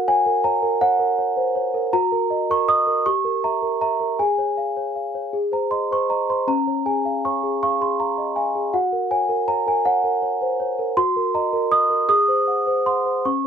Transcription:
Already playing: F#4 A#4 F#5
0.08 C#5 G#5
0.26 A#4
0.44 C#5 A#5
0.63 A#4
0.81 C#5 F#5
0.99 A#4
1.18 C#5
1.37 C5
1.55 C#5
1.74 A#4
1.93 F#4 A#5
2.12 A#4
2.30 D#5
2.50 A#4 C#6
2.68 D#5 D#6
2.87 A#4
3.06 G4 C#6
3.25 A#4
3.44 E5 A#5
3.62 A#4
3.81 E5 A#5
4.00 A#4
4.19 G#4 G#5
4.38 C#5
4.57 F5
4.77 C#5
4.96 F5
5.15 C#5
5.33 G#4
5.52 C5 A#5
5.71 D#5 C6
5.91 C5 C#6
6.09 D#5 A#5
6.29 C5 C6
6.48 C#4 A#5
6.67 C#5
6.86 G#4 G#5
7.05 F5
7.25 C#5 C#6
7.43 G#4
7.63 F5 C#6
7.81 G#4 C6
8.00 F5 A#5
8.18 D#5
8.36 F5 G#5
8.55 G#4
8.74 F#4 F#5
8.92 A#4
9.11 C#5 G#5
9.29 A#4
9.48 C#5 A#5
9.67 A#4 G#5
9.85 C#5 F#5
10.04 A#4
10.22 C#5
10.41 C5
10.60 C#5
10.79 A#4
10.97 F#4 C6
11.16 A#4
11.35 D#5 A#5
11.53 A#4
11.71 D#5 D#6
11.90 A#4
12.09 G#4 D#6
12.28 C5
12.47 F#5
12.67 C5
12.86 F#5 C6
13.06 C5
13.25 C#4 C#6

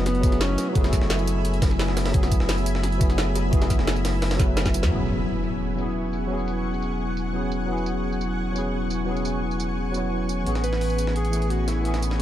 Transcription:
Already playing: F#1 F#3 A3 B3 E4 G#4 E5 G#5 B5
0.06 B3, snare, closed hi-hat
0.15 closed hi-hat
0.20 F#3 A3 B3, kick, closed hi-hat, tambourine
0.25 E4 G#4
0.32 snare, closed hi-hat
0.41 C#4, snare, closed hi-hat
0.58 snare, closed hi-hat, tambourine
0.69 F#3 B3
0.74 F#1 A3 B3 E4, kick, closed hi-hat
0.79 G#4
0.84 snare, tambourine
0.93 G#1, kick, snare, closed hi-hat, tambourine
1.01 F#1, snare
1.10 snare, closed hi-hat
1.19 tambourine
1.27 closed hi-hat, tambourine
1.45 closed hi-hat
1.54 closed hi-hat
1.62 kick, snare, closed hi-hat, open hi-hat, tambourine
1.71 snare
1.78 F#3 A3 B3 E4 G#4, snare, closed hi-hat, open hi-hat
1.88 snare
1.97 snare, closed hi-hat, open hi-hat, tambourine
2.06 snare, open hi-hat
2.11 F#1 F#3 A3 B3, kick, closed hi-hat
2.16 E4 G#4
2.23 snare, tambourine
2.32 G#1, kick, closed hi-hat, tambourine
2.40 F#1, snare
2.49 snare, closed hi-hat, open hi-hat
2.58 tambourine
2.66 closed hi-hat, tambourine
2.75 snare
2.83 snare, closed hi-hat
2.92 closed hi-hat
2.98 F#3 A3 B3, kick, closed hi-hat, tambourine
3.02 E4 G#4
3.10 snare, closed hi-hat
3.18 snare, closed hi-hat
3.35 snare, closed hi-hat, tambourine
3.50 F#1 F#3 A3 B3, kick, closed hi-hat
3.54 E4 G#4
3.62 snare, tambourine
3.70 G#1, kick, snare, closed hi-hat, tambourine
3.79 F#1, snare
3.87 snare, closed hi-hat
3.96 tambourine
4.05 snare, closed hi-hat, open hi-hat, tambourine
4.22 snare, closed hi-hat, open hi-hat
4.31 snare, open hi-hat, tambourine
4.36 F#3 A3 B3, kick, snare, closed hi-hat, tambourine
4.41 E4 B4
4.57 snare, closed hi-hat
4.66 kick, snare, tambourine
4.74 closed hi-hat, tambourine
4.83 F#2, snare
4.88 E1 F#3 B3 C#4 F#5 G#5 C#6, impact
4.93 E4 G#4
5.00 tambourine
5.09 tambourine
5.35 tambourine
5.44 tambourine
5.75 F#3 B3 C#4, tambourine
5.80 E4 G#4
6.13 tambourine
6.27 F#3 B3 C#4
6.32 E4 G#4
6.39 tambourine
6.48 tambourine
6.74 tambourine
6.82 tambourine
7.17 tambourine
7.33 F#3 B3 C#4 E4 G#4
7.52 tambourine
7.66 F#3 B3 C#4
7.71 E4 G#4
7.78 tambourine
7.86 tambourine
8.12 tambourine
8.21 tambourine
8.52 F#3 B3 C#4, tambourine
8.57 E4 G#4
8.90 tambourine
9.04 F#3 B3 C#4
9.09 E4 G#4
9.16 tambourine
9.25 tambourine
9.51 tambourine
9.60 tambourine
9.91 F#3 B3 C#4, tambourine
9.96 E4 C#5
10.29 tambourine
10.43 A1 E3 A3 B3 B5, closed hi-hat
10.48 C#4 G#4
10.55 snare, tambourine
10.64 B4, closed hi-hat, tambourine
10.73 snare
10.81 open hi-hat
10.90 tambourine
10.98 closed hi-hat, tambourine
11.07 snare
11.16 G#4, closed hi-hat
11.25 closed hi-hat
11.30 E3 A3 B3, closed hi-hat, tambourine
11.35 C#4 G#4
11.42 closed hi-hat
11.50 F#4, closed hi-hat
11.68 E4, snare, closed hi-hat, tambourine
11.82 E3 A3 B3, closed hi-hat
11.87 C#4 G#4
11.94 snare, tambourine
12.02 closed hi-hat, tambourine
12.11 snare

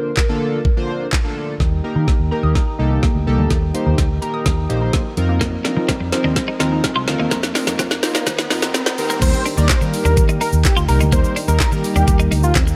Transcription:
Already playing: D3 A#3 D4 F4 A#4 C5
0.17 kick, snare, clap
0.29 D3 A#3 D4 F4 A4
0.65 kick
0.77 D3 A#3 D4 F4 C5
1.13 kick, snare, clap
1.24 D3 A#3 D4 F4 A4
1.60 D#2 D#3 D#4 G4 A#4, kick, snare, riser
1.72 G3
1.84 A#3 D#4 G4 A#4
1.96 D#3 D#4
2.08 D#5, kick, snare
2.20 D#2
2.31 A#3 D#4 G4 A#4 A#5
2.43 D#2 D#6
2.55 A#5, kick, snare
2.79 C2 A#3 D#4 G4 A4 D#5
2.91 D#4
3.03 A#3, kick, snare
3.15 D2
3.27 C2 A#3 D#4 G4 A4
3.38 D2 G3
3.50 D#3, kick, snare, closed hi-hat
3.62 G3
3.74 A#3 D#4 G4 C5, closed hi-hat
3.86 D#2 D#4
3.98 D#5, kick, snare, closed hi-hat
4.22 A#3 D#4 G4 A#4 A#5, closed hi-hat
4.34 D#6
4.46 D#2 A#5, kick, snare, closed hi-hat
4.69 A#1 A#3 D#4 G4 C5 D#5, closed hi-hat
4.81 D#4
4.93 A#3, kick, snare, closed hi-hat
5.17 F2 F3 C4 D#4 F4 A#4, closed hi-hat
5.29 A#3
5.41 F3 A#3, kick, snare, closed hi-hat
5.53 A#3
5.65 C4 D4 D#4 F4 A#4, snare, closed hi-hat
5.77 F3 D#4, muted clean electric guitar stroke
5.89 C4 F4, kick, snare, closed hi-hat
6.00 F2, muted clean electric guitar stroke
6.12 C4 D#4 F4 A#4 C5, snare, closed hi-hat
6.24 D#2 D4 D#5
6.36 C5, muted clean electric guitar stroke, kick, snare, closed hi-hat
6.48 D#4
6.60 D#2 C4 D#4 F4 A#4, snare, closed hi-hat
6.72 D#4
6.84 C4, kick, snare, closed hi-hat
6.96 C2 F4
7.07 D2 C4 D#4 F4 A#4, muted clean electric guitar stroke, snare, closed hi-hat
7.20 D#2 A#3 D#4
7.31 F2 F3 A#3, kick, snare, closed hi-hat, shaker
7.43 A#3, snare, shaker
7.55 C4 D4 D#4 F4 A#4, snare, open hi-hat, shaker
7.67 F2 D#4, muted clean electric guitar stroke, snare, shaker
7.79 F2 C4 F4, kick, snare, closed hi-hat, shaker
7.91 muted clean electric guitar stroke, snare, shaker
8.03 C4 D#4 F4 A#4 C5, snare, open hi-hat, shaker
8.15 D4 D#5, snare, shaker
8.27 D#2 C5, muted clean electric guitar stroke, kick, snare, closed hi-hat, shaker
8.39 D#4, snare, shaker
8.50 F2 C4 D#4 F4 A#4, snare, open hi-hat, shaker
8.62 D#4, snare, shaker
8.74 C4, snare, closed hi-hat, shaker
8.86 muted clean electric guitar stroke, snare, shaker
8.98 D#2 D#3 A#3 D#4 G4 A#4, open hi-hat, shaker
9.10 G3 A#3, shaker
9.22 D#2 D#3 G3 A#3 D#4 G4 A#4 C5, kick, closed hi-hat, crash, shaker
9.34 shaker
9.46 D4, open hi-hat, shaker
9.58 D#2 G3 A#3 D#4 G4 A#4 D5, muted clean electric guitar stroke, shaker
9.69 C4 C5, muted fingered electric bass stroke, kick, snare, clap, closed hi-hat, shaker
9.81 D#3 G3 A#3 D#4 G4 A#4, muted clean electric guitar stroke, shaker
9.94 open hi-hat, shaker
10.05 D#2 D4 A#4, shaker
10.17 D#3, muted clean electric guitar stroke, kick, closed hi-hat, shaker
10.29 D#4, shaker
10.41 D#4 A#4, open hi-hat, shaker
10.53 D#2, shaker
10.65 G4, kick, snare, clap, closed hi-hat, shaker
10.77 D2 F4, shaker
10.88 C2 G3 A#3 D#4 G4 A#4, muted clean electric guitar stroke, open hi-hat, shaker
11.01 D2 D#4, shaker
11.12 D#2 G3 A#3 D#4 G4 A#4 C5, kick, closed hi-hat, shaker
11.24 shaker
11.36 D4, open hi-hat, shaker
11.48 D#2 G3 A#3 D#4 G4 A#4, muted clean electric guitar stroke, shaker
11.60 C4 A#4, muted fingered electric bass stroke, kick, snare, clap, closed hi-hat, shaker
11.72 D#3 G3 A#3 D#4 G4 A#4, muted clean electric guitar stroke, shaker
11.84 open hi-hat, shaker
11.96 D#2 D4 G4, shaker
12.08 D#2 G4, muted clean electric guitar stroke, kick, closed hi-hat, shaker
12.20 D#4, shaker
12.31 D2 D#4, open hi-hat, shaker
12.43 F4, shaker
12.55 C4, kick, snare, clap, closed hi-hat, shaker
12.67 muted clean electric guitar stroke, shaker

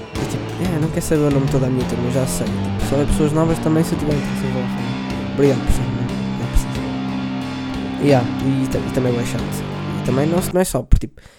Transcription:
Already playing: D3 A3 E4
0.14 A1 A2, kick, snare, ride
0.49 ride
0.64 C2 C3, kick
0.81 D1 D2, ride
1.15 ride
1.30 D1 D2, kick
1.48 kick, ride
1.63 D1 D2
1.81 F1 F2, kick, ride
2.14 ride
2.46 G1 G2, kick, ride
2.79 A1 A2, snare, ride
3.11 G1 G2, kick, ride
3.28 C2 C3
3.44 A#1 A#2
3.48 snare
3.77 F1 F2, mid tom
3.95 floor tom
4.10 C2 C3 G3 C4 D4, kick, crash
4.45 crash
4.76 E1 C3 G3 C4, crash
5.09 G1 C3 G3 C4, kick, crash
5.42 E1 C3 G3 C4, snare, crash
5.75 kick, crash
6.07 C2 C3 G3 C4, kick, crash
6.41 C3 G3 C4, crash
6.74 C2 C3 G3 C4, kick, crash
7.08 E1, crash
7.40 F1 C3 G3 C4, crash
7.73 C3 G3 C4, kick, crash
8.06 G1 C3 G3 C4, snare, crash
8.39 kick, crash
8.72 A1 C3 G3 C4, kick, crash
8.91 snare
9.06 C3 G3 C4, crash
9.39 G1 G2 D3 G3 A4, kick, crash
9.72 crash
10.04 A#1 G2 D3 G3, crash
10.37 D2 G2 D3 G3, kick, crash

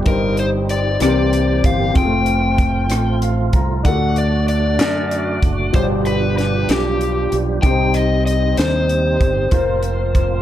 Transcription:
Already playing: G3
0.05 G1 G2 C4 D#4 G4 A#4 C5, kick, closed hi-hat
0.37 C5, closed hi-hat
0.69 D5, closed hi-hat
1.00 C2 C3 E3 A#3 C4 G4 A#4 D5, cross-stick, closed hi-hat
1.09 C5
1.33 closed hi-hat
1.64 G1 F5, kick, closed hi-hat
1.94 F1 F3 A3 C4 F4 G5, kick, closed hi-hat
1.98 G#4
2.05 A3
2.26 closed hi-hat
2.58 kick, closed hi-hat
2.90 A1, cross-stick, closed hi-hat
3.22 F5, closed hi-hat
3.53 C2 A#5, kick, closed hi-hat
3.83 D2 D3 F#3 A3 D4 F4 F#4 F#5, kick, closed hi-hat
3.88 F#4 A4
4.16 D5, closed hi-hat
4.48 D5, closed hi-hat
4.79 F#2, snare, closed hi-hat
5.11 closed hi-hat
5.42 F#1, kick, closed hi-hat
5.73 G1 G2 B2 F3 G3 D4 F4 G4 C5, kick, closed hi-hat
5.77 C#5
5.83 D5
6.06 B4, closed hi-hat
6.38 B4, snare, closed hi-hat
6.69 B1 G4, snare, closed hi-hat
7.01 closed hi-hat
7.32 B1, closed hi-hat
7.62 C2 C3 C4 D4 D#4 G4 G5, kick, closed hi-hat
7.66 D#4 C5
7.94 D#5, closed hi-hat
8.26 D#5, closed hi-hat
8.57 D#2 C5, snare, closed hi-hat
8.89 closed hi-hat
9.21 G1, kick, closed hi-hat
9.51 F1 F3 A#3 F4 A#4 C5, kick, closed hi-hat
9.83 closed hi-hat
10.15 kick, closed hi-hat

